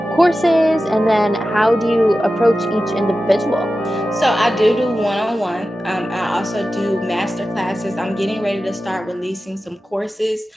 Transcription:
Already playing: A#1 F3 G#3 G#4 D5
0.44 A#4
0.69 D#3 G3 G4 D#5
0.95 C5
1.22 A#4
1.47 A4
1.97 G4
2.22 A#1 F3 G#3 F4
2.73 G4
2.98 G#4 D5
3.50 A#4
3.77 G3 G4 D#5
4.05 C5
4.31 A#4
4.59 D#3 A4
5.15 G4
5.44 A#1 F3 A#3 D4 D5

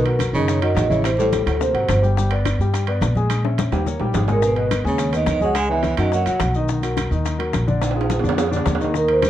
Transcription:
Already playing: B1 B2 B4
0.06 F#3 F#4 A#4, high conga, high timbale
0.19 high bongo, high conga, high timbale, maracas
0.33 F#2 C#3 D#3 D#4 C#5 D#5, high conga, maracas
0.48 high bongo, high conga, high timbale, maracas
0.62 D#3 F#3 F#4 A#4 D#5, high conga, high timbale
0.74 A1 D#3 D#5, high bongo, low bongo, high conga, high timbale, low timbale, maracas
0.90 C#3 E3 E4 C#5 E5, high conga, maracas
1.04 C3 C5, high bongo, high conga, high timbale, maracas
1.18 A2 G3 G4 A4, high bongo, high conga, maracas
1.32 high bongo, high conga, high timbale, maracas
1.46 D2 A2 F#3 F#4 F#5, high bongo, high conga, high timbale, maracas
1.59 C3 A#3 A#4 C5, high bongo, high conga, maracas
1.73 G#1 F#3 F#4 F#5, high conga, high timbale
1.88 G1, high bongo, low bongo, high conga, high timbale, maracas
2.02 G3 G4 G5, high bongo, high conga, maracas
2.17 G3 G4 G5, high bongo, high conga, maracas
2.31 B3 B4 D5, high conga, high timbale
2.45 high bongo, high conga, high timbale, maracas
2.59 G2 G3 G4 G5, high conga, maracas
2.73 high bongo, high conga, high timbale, maracas
2.87 B3 B4 D5, high conga, high timbale
3.01 A#1, high bongo, low bongo, high conga, high timbale, maracas
3.15 G#3 G#4 G#5, high conga, maracas
3.30 high bongo, high conga, high timbale, maracas
3.44 C#4 C#5 E5, high bongo, high conga
3.58 high bongo, high conga, high timbale, maracas
3.72 D#2 G3 G4 G5, low bongo, high conga, high timbale, maracas
3.86 A#3 A#4 C#5, low bongo, high conga, maracas
4.00 A#1 G3 G4 G5, high conga, high timbale
4.14 G#1 G#2 G#4, low bongo, high conga, low timbale, maracas
4.28 A#2 G#3 G#4 A#4 G#5, low bongo, high conga, low timbale, maracas
4.42 B2 G#3 G#4 B4 G#5, high bongo, high conga, maracas
4.56 B3 B4 D#5, high conga, high timbale
4.71 high bongo, high conga, high timbale, maracas
4.84 D#2 C#3 G#3 G#4 C#5 G#5, high conga, maracas
4.98 high bongo, high conga, high timbale, maracas
5.13 D#3 B3 B4 D#5, high conga, high timbale, maracas
5.27 C#2 D#3 D#5, high bongo, low bongo, high conga, high timbale, maracas
5.41 F#3 G#3 G#4 F#5 G#5, high conga, maracas
5.55 G#3 G#5, high bongo, high conga, high timbale, maracas
5.69 E3 B3 B4 C#5 E5, high bongo, high conga
5.83 high bongo, high conga, high timbale, maracas
5.97 F#2 D#3 F#3 F#4 D#5 F#5, high bongo, high conga, high timbale, maracas
6.12 F#3 A#3 A#4 C#5 F#5, high bongo, high conga, maracas
6.26 C#2 F#3 F#4 F#5, high conga, high timbale, maracas
6.40 B1, high bongo, low bongo, high conga, high timbale, maracas
6.54 D#3 D#4 D#5, high bongo, high conga, maracas
6.68 D#3 D#4 D#5, high bongo, high conga, maracas
6.82 F#3 F#4 A#4, high conga, high timbale, maracas
6.97 high bongo, high conga, high timbale, maracas
7.11 D#2 D#3 D#4 D#5, high conga, maracas
7.25 high bongo, high conga, high timbale, maracas
7.38 F#3 F#4 A#4, high conga, high timbale
7.53 A#1, high bongo, low bongo, high conga, high timbale, maracas
7.67 D3 D4 D5, high conga, maracas
7.82 high bongo, high timbale, maracas
7.91 high timbale
7.96 F3 F4 G#4, high bongo, high conga
8.01 high timbale
8.10 high bongo, high conga, high timbale, maracas
8.20 D3 D4, high bongo, low timbale
8.24 F2 D5, high conga, maracas
8.29 low timbale
8.37 F3 F4 G#4, high bongo, high conga, low timbale, maracas
8.47 low timbale
8.51 D3 D4 D5, high conga, maracas
8.56 low timbale
8.66 D#2, high bongo, low bongo, high conga, low timbale, maracas
8.75 low timbale
8.80 D#3 D#4 D#5, high bongo, high conga, maracas
8.84 low timbale
8.94 D#3 D#4 A#4 D#5, high bongo, high conga, maracas
9.08 C5, high conga, high timbale
9.22 G3 G4 A#4, high bongo, high conga, high timbale, maracas

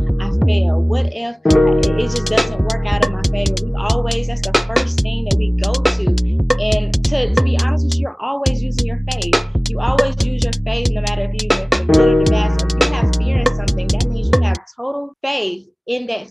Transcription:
Already playing: D#3 D#4 F#4 A#4
0.09 D#1
0.31 D#2
0.42 D#2
1.45 D#3 D#4
1.50 D#1 F#4, closed hi-hat
1.55 A#4
1.83 C#1, closed hi-hat
2.16 closed hi-hat
2.26 closed hi-hat
2.37 snare, closed hi-hat
2.59 D#1
2.70 closed hi-hat
2.92 C#1
3.03 cross-stick, closed hi-hat
3.24 D#1, closed hi-hat
3.46 C#1, closed hi-hat
3.57 closed hi-hat
3.68 F#1
3.79 C#1
3.90 D#1, closed hi-hat
4.11 closed hi-hat
4.44 closed hi-hat
4.55 snare, closed hi-hat
4.76 D#2, cross-stick, snare
4.98 D#1, closed hi-hat
5.20 C#1
5.31 A#1, closed hi-hat
5.64 closed hi-hat
5.74 closed hi-hat
5.85 snare, closed hi-hat
6.07 A#1
6.18 closed hi-hat
6.29 D#2
6.40 D#1
6.50 cross-stick, closed hi-hat
6.61 E1
6.72 D#1, closed hi-hat
6.94 D#1, closed hi-hat
7.05 D#1, closed hi-hat
7.27 D#2
7.37 D#2, cross-stick, closed hi-hat
7.59 closed hi-hat
7.92 closed hi-hat
8.46 D#1, closed hi-hat
8.79 C#1, closed hi-hat
9.11 closed hi-hat
9.22 closed hi-hat
9.33 snare, closed hi-hat
9.55 D#1
9.65 closed hi-hat
9.87 C#1
9.98 cross-stick, closed hi-hat
10.20 D#1, closed hi-hat
10.42 C#1, closed hi-hat
10.53 closed hi-hat
10.63 F#1
10.74 C#1
10.85 D#1, closed hi-hat
11.07 closed hi-hat
11.39 closed hi-hat
11.50 snare, closed hi-hat
11.72 D#2, cross-stick, snare
11.89 D#3 D#4
11.94 D#1 F#4, closed hi-hat
11.99 A#4
12.16 C#1
12.26 A#1, closed hi-hat
12.59 closed hi-hat
12.70 closed hi-hat
12.81 snare, closed hi-hat
13.03 A#1
13.13 closed hi-hat
13.24 D#2
13.35 D#1
13.46 cross-stick, closed hi-hat
13.57 E1
13.68 D#1, closed hi-hat
13.89 D#1, closed hi-hat
14.00 D#1, closed hi-hat
14.22 D#2
14.33 D#2, cross-stick, closed hi-hat
14.55 closed hi-hat

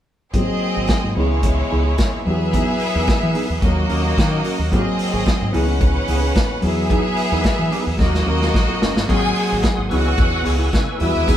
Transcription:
0.33 G#1 F#3 A#3 C4 D#4 F#4 G#4 D#5, kick, closed hi-hat
0.49 muted clean electric guitar stroke
0.61 muted clean electric guitar stroke
0.75 G#1 C4 F#4 G#4
0.87 muted fingered electric bass stroke, kick, snare, closed hi-hat
1.04 G#2, muted clean electric guitar stroke
1.16 C#2 E3 G#3 B3 C#4 D#4 E4 G#4 C#5
1.30 muted clean electric guitar stroke
1.43 muted clean electric guitar stroke, kick, closed hi-hat
1.58 muted clean electric guitar stroke
1.70 C#2 B3 E4 G#4
1.85 B3 E4 G#4
1.98 kick, snare, closed hi-hat
2.12 muted clean electric guitar stroke
2.25 E2 F#3 B3 E4 G4 G#4 E5
2.34 G#4
2.53 B3 D#4 G#4, kick, closed hi-hat
2.68 muted clean electric guitar stroke
2.79 muted clean electric guitar stroke, open hi-hat
2.95 E2 B3 D#4 A#4
3.07 muted fingered electric bass stroke, kick, snare, closed hi-hat
3.21 E3, muted clean electric guitar stroke
3.33 B3 D#4 G#4, open hi-hat
3.48 E2, muted clean electric guitar stroke
3.62 D#2 F#3 A#3 C#4 D#4 F#4 A#4 D#5, muted clean electric guitar stroke, kick, closed hi-hat
3.76 muted clean electric guitar stroke
3.89 D#2 C#4 F#4 A#4, open hi-hat
4.04 C#4 F#4 A#4
4.17 D#3, kick, snare, closed hi-hat
4.31 C#4 F#4 A#4
4.44 C#4 F#4 A#4, open hi-hat
4.59 D#2, muted clean electric guitar stroke
4.71 G#1 F#3 A#3 C4 D#4 F#4 G#4 D#5, kick, closed hi-hat
4.86 muted clean electric guitar stroke
4.99 muted clean electric guitar stroke, open hi-hat
5.12 G#1 C4 F#4 G#4
5.26 muted clean electric guitar stroke, kick, snare, closed hi-hat
5.41 G#2, muted clean electric guitar stroke
5.52 C#2 E3 B3 C#4 D#4 E4 G#4 B4 F#5, open hi-hat
5.68 muted clean electric guitar stroke
5.81 muted clean electric guitar stroke, kick, closed hi-hat
5.95 muted clean electric guitar stroke
6.08 C#2 B3 E4 G#4, open hi-hat
6.22 B3 E4 G#4
6.35 muted clean electric guitar stroke, kick, snare, closed hi-hat
6.49 muted clean electric guitar stroke
6.61 E2 F#3 B3 E4 G#4 E5, open hi-hat
6.77 muted clean electric guitar stroke
6.89 B3 D#4 G#4, kick, closed hi-hat
7.05 muted clean electric guitar stroke
7.17 muted clean electric guitar stroke, open hi-hat
7.32 E2 B3 D#4 A#4
7.44 kick, snare, closed hi-hat
7.59 E3, muted clean electric guitar stroke
7.71 B3 D#4 G#4, open hi-hat
7.86 E2, muted clean electric guitar stroke
7.98 D#2 F#3 A#3 C#4 D#4 F#4 D#5, muted clean electric guitar stroke, kick, snare
8.13 muted clean electric guitar stroke, snare
8.26 D#2 C#4 F#4 A#4
8.41 C#4 F#4 A#4, snare
8.53 A#1, muted clean electric guitar stroke, kick, snare
8.68 C#4 F#4 A#4
8.81 F#1 C#4 F#4 A#4, snare
8.96 G1, muted clean electric guitar stroke, snare
9.08 G#1 F#3 A#3 C4 D#4 F#4 G#4 F#5 G#5 C6 D#6, kick, crash
9.23 muted clean electric guitar stroke
9.35 muted clean electric guitar stroke, open hi-hat
9.51 G#1 C4 F#4 G#4
9.62 kick, snare, closed hi-hat
9.77 G#1, muted clean electric guitar stroke
9.89 C#2 E3 B3 C#4 D#4 E4 F#4 G#4 B4 F#5 G#5 C#6 E6, open hi-hat
9.94 F#4
10.00 G#4
10.05 muted clean electric guitar stroke
10.17 E2, muted clean electric guitar stroke, kick, closed hi-hat
10.31 muted clean electric guitar stroke
10.43 C#2 B3 E4 G#4, open hi-hat
10.58 B3 E4 G#4
10.72 C#3, muted clean electric guitar stroke, kick, snare, closed hi-hat
10.87 muted clean electric guitar stroke
10.98 E2 E3 G3 B3 E4 F#4 E5 D#6, open hi-hat
11.06 G#3
11.14 D#2, muted clean electric guitar stroke
11.26 E2 B3 D#4 G#4, kick, closed hi-hat

